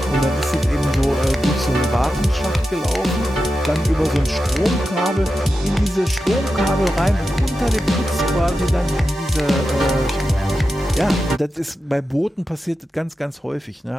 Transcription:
Already playing: wobble bass C2, supersaw synth F#4 D5 A5 D6
0.03 closed hi-hat
0.13 wobble bass F#1, synth stab D4 F#4 A4
0.23 wobble bass D2, closed hi-hat
0.43 finger snap, closed hi-hat
0.54 finger snap, closed hi-hat
0.63 wobble bass D2, kick, closed hi-hat
0.83 wobble bass D2, closed hi-hat
0.94 finger snap, kick
1.03 wobble bass D2, closed hi-hat
1.23 kick, closed hi-hat
1.27 closed hi-hat
1.30 closed hi-hat
1.34 finger snap
1.44 wobble bass C2, snare
1.64 closed hi-hat
1.75 wobble bass D2, synth stab D4 F#4 A4
1.84 closed hi-hat
1.95 kick
2.04 closed hi-hat
2.15 wobble bass F#1, closed hi-hat
2.24 wobble bass D2, kick, closed hi-hat
2.44 closed hi-hat
2.55 finger snap, kick
2.64 closed hi-hat
2.84 kick, closed hi-hat
2.88 closed hi-hat
2.91 closed hi-hat
2.95 finger snap
3.05 wobble bass C2, snare
3.25 closed hi-hat
3.36 wobble bass F#1, synth stab D4 F#4 A4
3.45 wobble bass D2, closed hi-hat
3.65 finger snap, closed hi-hat
3.76 finger snap, closed hi-hat
3.85 wobble bass D2, kick, closed hi-hat
4.05 wobble bass D2, closed hi-hat
4.16 finger snap, kick
4.25 wobble bass D2, closed hi-hat
4.46 kick, closed hi-hat
4.49 closed hi-hat
4.52 closed hi-hat
4.56 finger snap
4.66 wobble bass C2, snare
4.86 closed hi-hat
4.97 synth stab D4 F#4 A4
5.06 closed hi-hat
5.17 kick
5.26 wobble bass D2, closed hi-hat
5.37 closed hi-hat
5.46 wobble bass G1, supersaw synth G4 D5 A#5 D6, kick, closed hi-hat, crash
5.66 closed hi-hat
5.77 finger snap, kick
5.86 closed hi-hat
6.07 kick, closed hi-hat
6.10 closed hi-hat
6.13 closed hi-hat
6.17 finger snap
6.27 wobble bass D2, snare
6.47 closed hi-hat
6.58 wobble bass A#1, synth stab D4 G4 A#4
6.67 wobble bass G1, closed hi-hat
6.87 finger snap, closed hi-hat
6.98 finger snap, closed hi-hat
7.07 wobble bass G2, kick, closed hi-hat
7.27 wobble bass G1, closed hi-hat
7.38 finger snap, kick
7.47 wobble bass G1, closed hi-hat
7.68 kick, closed hi-hat
7.71 closed hi-hat
7.74 closed hi-hat
7.78 finger snap
7.88 wobble bass D2, snare
8.08 closed hi-hat
8.19 wobble bass G1, synth stab D4 G4 A#4
8.28 closed hi-hat
8.39 kick
8.48 closed hi-hat
8.59 wobble bass A#1, closed hi-hat
8.68 wobble bass G1, supersaw synth C6, kick, closed hi-hat
8.88 closed hi-hat
8.99 finger snap, kick
9.09 closed hi-hat
9.29 kick, closed hi-hat
9.32 closed hi-hat
9.35 closed hi-hat
9.40 finger snap
9.49 wobble bass D2, snare
9.69 closed hi-hat
9.80 wobble bass A#1, synth stab D4 G4 A#4
9.89 wobble bass G1, closed hi-hat
10.09 finger snap, closed hi-hat
10.20 finger snap, closed hi-hat
10.29 wobble bass G2, kick, closed hi-hat
10.50 wobble bass G1, closed hi-hat
10.60 finger snap, kick
10.70 wobble bass G1, closed hi-hat
10.90 kick, closed hi-hat
10.93 closed hi-hat
10.96 closed hi-hat
11.01 finger snap
11.10 wobble bass A1, snare
11.30 wobble bass A#1, synth stab D4 G4 A#4, closed hi-hat

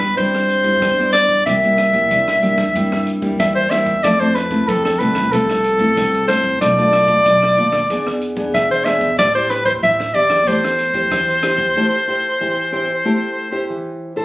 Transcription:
Already playing: upright bass G2, nylon-string guitar G2, soprano saxophone B4
0.00 kick, cross-stick, closed hi-hat
0.17 upright bass G2, nylon-string guitar C3 G3 E4, soprano saxophone C5, kick, closed hi-hat
0.35 cross-stick, closed hi-hat
0.49 closed hi-hat
0.64 nylon-string guitar G3 B3 E4, kick, closed hi-hat
0.82 nylon-string guitar G2, upright bass G2, kick, cross-stick, closed hi-hat
0.99 nylon-string guitar G3 B3 E4, closed hi-hat
1.13 soprano saxophone D5, cross-stick, closed hi-hat
1.29 kick
1.46 upright bass C2, nylon-string guitar C3 G3 A#3 E4, soprano saxophone E5, kick, cross-stick, closed hi-hat
1.64 nylon-string guitar G3 A#3 E4, closed hi-hat
1.78 cross-stick, closed hi-hat
1.93 nylon-string guitar G3 A#3 E4, kick, closed hi-hat
2.11 upright bass C2, nylon-string guitar G2, kick, closed hi-hat
2.28 cross-stick
2.42 upright bass G2, nylon-string guitar G3 A#3 E4, closed hi-hat
2.58 kick, cross-stick
2.75 upright bass G2, nylon-string guitar C3 G3 A#3 E4, kick, closed hi-hat
2.92 cross-stick
3.07 closed hi-hat
3.22 nylon-string guitar G3 A#3 E4, kick, closed hi-hat
3.40 upright bass E2, nylon-string guitar G2, soprano saxophone E5, kick, cross-stick, closed hi-hat
3.55 soprano saxophone C5, closed hi-hat
3.70 nylon-string guitar G3 A#3 E4, soprano saxophone E5, cross-stick, closed hi-hat
3.86 kick, closed hi-hat
4.03 upright bass F2, nylon-string guitar F3 A3 C4 E4, soprano saxophone D5, kick, cross-stick, closed hi-hat
4.20 nylon-string guitar A3 C4 E4, soprano saxophone C5
4.35 soprano saxophone B4, cross-stick, closed hi-hat
4.51 nylon-string guitar A3 C4 E4, kick, closed hi-hat
4.68 upright bass F2, nylon-string guitar C3, soprano saxophone A4, kick, closed hi-hat
4.85 soprano saxophone A4, cross-stick
4.99 upright bass C2, nylon-string guitar A3 C4 E4, soprano saxophone B4, closed hi-hat
5.15 kick, cross-stick, closed hi-hat
5.32 upright bass C2, nylon-string guitar F3 A3 C4 E4, soprano saxophone A4, kick, closed hi-hat
5.50 cross-stick, closed hi-hat
5.64 closed hi-hat
5.79 nylon-string guitar A3 C4 E4, kick, closed hi-hat
5.97 upright bass C2, nylon-string guitar C3, kick, cross-stick, closed hi-hat
6.14 closed hi-hat
6.28 nylon-string guitar A3 C4 E4, soprano saxophone C5, cross-stick, closed hi-hat
6.44 kick
6.61 upright bass B1, nylon-string guitar B2 A3 D4 F4, soprano saxophone D5, kick, cross-stick, closed hi-hat
6.78 nylon-string guitar A3 D4 F4, closed hi-hat
6.93 cross-stick, closed hi-hat
7.08 nylon-string guitar A3 D4 F4, kick, closed hi-hat
7.26 upright bass B1, nylon-string guitar B2, kick, closed hi-hat
7.42 cross-stick
7.57 upright bass D#2, nylon-string guitar A3 D4 F4, closed hi-hat
7.72 kick, cross-stick
7.90 upright bass E2, nylon-string guitar E3 B3 D4 G#4, kick, closed hi-hat
8.07 cross-stick
8.21 closed hi-hat
8.37 nylon-string guitar B3 D4 G#4, kick, closed hi-hat
8.54 upright bass E2, nylon-string guitar B2, soprano saxophone E5, kick, cross-stick, closed hi-hat
8.71 soprano saxophone C5, closed hi-hat
8.85 nylon-string guitar B3 D4 G#4, soprano saxophone E5, cross-stick, closed hi-hat
9.01 kick, closed hi-hat
9.19 upright bass A1, nylon-string guitar A3 E4 G4 C5, soprano saxophone D5, kick, cross-stick, closed hi-hat
9.35 nylon-string guitar E4 G4 C5, soprano saxophone C5
9.50 soprano saxophone B4, cross-stick, closed hi-hat
9.65 nylon-string guitar E4 G4 C5, soprano saxophone C5, kick, closed hi-hat
9.83 upright bass A1, nylon-string guitar E3, soprano saxophone E5, kick, closed hi-hat
10.00 cross-stick
10.14 upright bass E2, nylon-string guitar E4 G4 C5, soprano saxophone D5, closed hi-hat
10.30 kick, cross-stick, closed hi-hat
10.47 upright bass E2, nylon-string guitar A3 E4 G4 C5, soprano saxophone C5, kick, closed hi-hat
10.64 cross-stick, closed hi-hat
10.79 closed hi-hat
10.94 nylon-string guitar E4 G4 C5, kick, closed hi-hat
11.11 upright bass E2, nylon-string guitar E3, kick, cross-stick, closed hi-hat
11.28 closed hi-hat
11.43 nylon-string guitar E4 G4 C5, cross-stick, closed hi-hat
11.58 kick
11.76 nylon-string guitar A3 E4 G4 C5
12.08 nylon-string guitar E4 G4 C5
12.41 nylon-string guitar E3 E4 G4 C5
12.72 nylon-string guitar E4 G4 C5
13.05 nylon-string guitar A3 E4 G4 C5
13.52 nylon-string guitar E4 G4 C5
13.70 nylon-string guitar E3
14.16 nylon-string guitar E4 A4 C5

